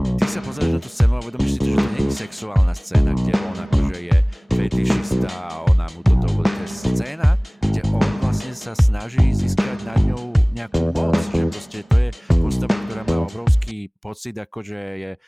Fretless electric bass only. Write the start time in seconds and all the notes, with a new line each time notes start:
0.04 B1
0.61 E2
1.39 C#2
1.60 C#2
1.99 C#2
2.95 C#2
3.16 B1
3.73 C#2
4.51 B1
4.72 B1
5.11 B1
6.06 B1
6.28 G#1
6.85 B1
7.63 G#1
7.83 G#1
8.22 G#1
9.18 G#1
9.39 F#1
9.96 G#1
10.74 E2
10.95 E2
11.34 E2
12.30 E2
12.51 B1
13.08 E2